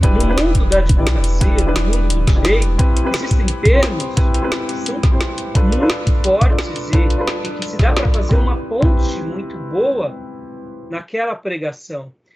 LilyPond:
<<
  \new Staff \with { instrumentName = "Grand piano" } { \time 4/4 \key c \major \tempo 4 = 174 <d' e' g' b'>8. <d' e' g' b'>2 <d' e' g' d''>4~ <d' e' g' d''>16 | <d' e' g' b'>8. <d' e' g' b'>2 <d' e' g' d''>4~ <d' e' g' d''>16 | <c' e' g' b'>8. <c' e' g' b'>2 <c' e' g' c''>4~ <c' e' g' c''>16 | <c' e' g' b'>8. <c' e' g' b'>2 <c' e' g' c''>4~ <c' e' g' c''>16 |
<d' f' a' b'>8. <d' f' a' b'>2 <d' f' a' d''>4~ <d' f' a' d''>16 | <d' f' a' b'>8. <d' f' a' b'>2 <d' f' a' d''>4~ <d' f' a' d''>16 | <c' e' g' b'>16 r4 r16 <c' e' g' b'>2~ <c' e' g' b'>8~ | <c' e' g' b'>1 | }
  \new Staff \with { instrumentName = "Sub bass" } { \clef bass \time 4/4 \key c \major e,,4 e,,4.~ e,,16 b,,8 e,,8.~ | e,,4 e,,4 d,,8 e,,8 g,,8 e,,8 | r1 | r1 |
r1 | r1 | r1 | r1 | }
  \new DrumStaff \with { instrumentName = "Drums" } \drummode { \time 4/4 <hh bd>8 hh8 <hh sn>8 <hh bd>8 hh8 <hh bd>8 <hh sn>8 hh8 | <hh bd>8 hh8 <hh sn>8 hh8 hh8 <hh bd sn>8 <hh sn>8 hh8 | <hh bd>8 hh8 <hh sn>8 <hh bd>8 hh8 <hh bd>8 <hh sn>8 hh8 | <hh bd>8 hh8 <hh sn>8 hh8 hh8 <hh bd sn>8 <hh sn>8 hh8 |
<hh bd>8 hh8 <hh sn>8 <hh bd>8 hh8 <hh bd>8 <hh sn>8 hh8 | <hh bd>8 hh8 <hh sn>8 hh8 hh8 <hh bd sn>8 <hh sn>16 bd16 hh8 | bd4 r8 bd8 r4 r4 | r4 r4 r4 r4 | }
>>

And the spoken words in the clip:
No mundo da advocacia, no mundo do direito, existem termos que são muito fortes e, e que se dá para fazer uma ponte muito boa naquela pregação.